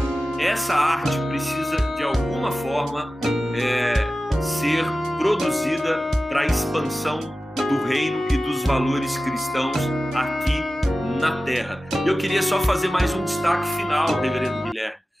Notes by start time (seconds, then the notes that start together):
Already playing: C#2 C#3 C4 C#4 F4
0.00 F4 G#4
0.33 closed hi-hat
0.70 closed hi-hat
1.03 C#2 C#3 B3 D#4 F4 A#4, closed hi-hat
1.07 cross-stick
1.43 D#4, closed hi-hat
1.78 kick, closed hi-hat
2.12 C#2 C#3 C#4 F4 F#4 A#4, kick, closed hi-hat
2.17 A#3
2.51 closed hi-hat
2.87 closed hi-hat
3.21 A#1 A#2 B3 D4 G#4 A4 A#4, cross-stick, closed hi-hat
3.32 A#4
3.60 G#4, closed hi-hat
3.95 kick, closed hi-hat
4.30 D#2 D#3 F#3 C#4 D#4 A#4, kick, closed hi-hat
4.34 F4
4.68 closed hi-hat
5.05 closed hi-hat
5.39 C#4 D#4 F#4 C#5, cross-stick, closed hi-hat
5.43 D#4
5.77 D#4, closed hi-hat
6.13 kick, closed hi-hat
6.48 G#1 G#2 A#3 C4 D#4 F#4 G#4, kick, closed hi-hat
6.85 closed hi-hat
7.21 closed hi-hat
7.56 C4 D#4 F#4 G#4, cross-stick, closed hi-hat
7.95 F#4, closed hi-hat
8.29 kick, closed hi-hat
8.64 C#2 C#3 C4 C#4 F4 G#4, kick, closed hi-hat
9.03 closed hi-hat
9.38 closed hi-hat
9.74 C#2 C#3 B3 D#4 F4 A#4, cross-stick, closed hi-hat
10.12 D#4, closed hi-hat
10.47 kick, closed hi-hat
10.83 F#1 F#2 A#3 C#4 F4 F#4 A#4, kick, closed hi-hat
11.20 closed hi-hat
11.56 closed hi-hat
11.91 G1 G2 G3 C#4 E4 A#4, cross-stick, closed hi-hat
11.95 G4
12.28 F#4, closed hi-hat
12.63 kick, closed hi-hat
12.94 E4
13.00 G#1 G#2 C#4 F4 G#4 C#5, kick, closed hi-hat
13.04 F4
13.36 closed hi-hat
13.72 closed hi-hat
14.07 G#1 G#2 D#4 F#4 G#4 B4, cross-stick, closed hi-hat
14.12 D#4
14.17 C5
14.45 closed hi-hat
14.65 F4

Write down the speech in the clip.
essa arte precisa, de alguma forma, é, ser produzida para a expansão do reino e dos valores cristãos aqui na terra. E eu queria só fazer mais um destaque final, reverendo Guilherme.